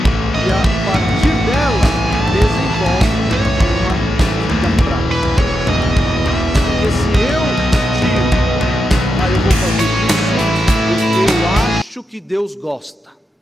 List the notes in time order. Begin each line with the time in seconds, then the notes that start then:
0.04 A1 A2 E3 A3, kick, floor tom
0.34 A1 A2 E3 A3 D#5
0.49 floor tom
0.63 A1 A2 E3 A3 E5, kick
0.92 A1 A2 E3 A3 C#4 F#5, floor tom, mid tom
1.09 floor tom
1.22 A1 A2 E3 A3 E4, kick, floor tom, mid tom
1.52 A1 A2 E3 A3 C#4 G#5, floor tom
1.80 A1 A2 E3 A3, kick, snare, floor tom
2.10 A2 E3 A3, floor tom
2.15 A5
2.28 mid tom
2.40 A1 A2 E3 A3, kick, floor tom
2.57 floor tom
2.69 A1 A2 E3 A3
2.75 G#5
2.86 floor tom
3.00 A1 A2 E3 A3, kick, snare
3.04 E5
3.27 A2 E3 A3 C#4, floor tom, mid tom
3.33 C#5
3.45 floor tom
3.58 A1 A2 E3 A3 E4, kick, floor tom, mid tom
3.87 A1 A2 E3 A3 C#4, floor tom
4.19 A1 A2 E3 A3, kick, snare
4.48 D#2 A2 E3 A3, floor tom
4.64 mid tom
4.79 E1 E2 B2 E3, kick, floor tom
5.06 E1 E2 B2
5.11 E3 B4
5.23 floor tom
5.37 E1 E2 B2 E3 G#3 C#5, kick
5.67 E1 E2 B2 E3 B3 D#5, floor tom, mid tom
5.82 floor tom
5.96 E1 E2 B2 E3 E4, kick, floor tom, mid tom
6.24 E1 E2 B2 E3 B3 E5, floor tom
6.55 E1 E2 B2 E3, kick, snare, floor tom
6.66 D#5
6.84 E2 B2 E3 G#3, floor tom
7.00 mid tom
7.14 B1 B2 F#3 B3 D#5, kick, floor tom
7.29 floor tom
7.43 B1 B2 F#3 B3
7.58 floor tom
7.72 B1 B2 F#3 B3, kick, snare
8.02 B2 F#3 B3, floor tom, mid tom
8.16 floor tom
8.32 B1 B2 F#3 B3 D#4, kick, floor tom, mid tom
8.60 B1 B2 F#3 B3, floor tom
8.90 B1 B2 D#3 F#3 B3, kick, snare
9.19 G#1 B2 F#3 B3, floor tom
9.35 mid tom
9.49 A1 A2 E3 A3, kick, crash
9.66 closed hi-hat
9.79 A1 C#4 C#5, closed hi-hat
10.09 A1 A2 E3 A3, snare, closed hi-hat
10.37 A1 A2 E3 A3 E4 E5, closed hi-hat
10.54 snare
10.67 A2 E3 A3, kick, closed hi-hat
10.98 closed hi-hat
11.13 closed hi-hat
11.26 A1 A2 E3 A3 F#4 F#5, snare, closed hi-hat
11.55 A2 E3 A3 G#4 G#5, kick, closed hi-hat